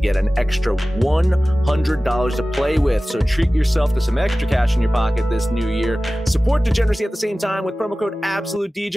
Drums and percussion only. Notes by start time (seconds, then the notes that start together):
0.14 closed hi-hat
0.36 closed hi-hat
0.57 closed hi-hat
0.79 clap, closed hi-hat
1.01 kick, closed hi-hat
1.24 closed hi-hat
1.45 closed hi-hat
1.67 closed hi-hat
1.89 closed hi-hat
2.11 closed hi-hat
2.33 cross-stick, closed hi-hat
2.55 clap, closed hi-hat
2.77 kick, closed hi-hat
2.99 closed hi-hat
3.10 cross-stick
3.21 kick, cross-stick, closed hi-hat
3.42 kick, closed hi-hat
3.64 closed hi-hat
3.86 closed hi-hat
4.08 closed hi-hat
4.30 clap, closed hi-hat
4.52 kick, closed hi-hat
4.74 closed hi-hat
4.96 closed hi-hat
5.17 closed hi-hat
5.39 closed hi-hat
5.61 closed hi-hat
5.83 cross-stick, closed hi-hat
6.05 clap, closed hi-hat
6.27 kick, closed hi-hat
6.49 closed hi-hat
6.71 kick, cross-stick, closed hi-hat
6.76 closed hi-hat
6.82 closed hi-hat
6.87 closed hi-hat